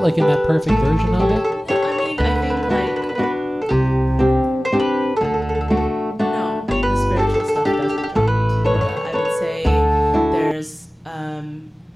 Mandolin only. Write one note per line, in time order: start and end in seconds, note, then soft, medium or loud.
0.69 0.75 A4 medium
0.77 0.84 A4 medium
0.85 0.91 A4 medium
0.92 0.98 A4 soft
0.99 1.06 A4 medium
1.07 1.13 A4 soft
1.14 1.21 A4 soft
1.22 1.28 A4 soft
1.29 1.35 A4 medium
1.36 1.43 A4 medium
1.45 1.51 A4 medium
1.52 1.59 A4 medium
1.68 1.75 C#5 medium
1.76 1.81 C#5 medium
1.82 1.90 C#5 medium
1.92 1.97 C#5 medium
1.98 2.04 C#5 medium
2.06 2.13 C#5 medium
2.18 2.26 B4 medium
2.27 2.34 B4 medium
2.36 2.41 B4 medium
2.42 2.49 B4 soft
2.50 2.56 B4 medium
2.57 2.62 B4 soft
2.63 2.69 B4 soft
2.70 2.77 B4 soft
2.78 2.86 B4 soft
2.87 2.94 B4 soft
2.96 3.01 B4 medium
3.02 3.08 B4 soft
3.09 3.14 B4 soft
3.15 3.22 B4 soft
3.23 3.31 B4 medium
3.62 3.69 A4 medium
3.69 4.66 G4 medium
4.65 4.79 C5 medium
4.80 5.15 B4 medium
5.17 5.23 A4 medium
5.24 5.33 A4 medium
5.34 5.41 A4 soft
5.42 5.48 A4 soft
5.49 5.54 A4 medium
5.55 5.60 A4 soft
5.61 5.67 A4 soft
5.68 5.76 A4 soft
5.77 5.85 A4 soft
6.71 6.81 C#5 loud
6.83 7.15 B4 medium
7.19 7.26 A4 medium
7.27 7.33 A4 soft
7.34 7.39 A4 medium
7.40 7.47 A4 medium
7.48 7.54 A4 medium
7.56 7.62 A4 medium
7.65 7.72 G4 medium
7.73 7.81 G4 medium
7.82 7.88 G4 medium
7.89 7.96 G4 medium
7.98 8.02 G4 medium
8.03 8.10 G4 medium
8.16 8.27 A4 medium
8.27 8.65 B4 medium
8.66 8.73 C#5 medium
8.74 8.80 C#5 soft
8.81 8.87 C#5 medium
8.89 8.96 C#5 medium
8.97 9.03 C#5 medium
9.05 9.11 C#5 soft
9.13 9.17 C#5 soft
9.19 9.24 C#5 soft
9.25 9.33 C#5 medium
9.66 10.52 A4 medium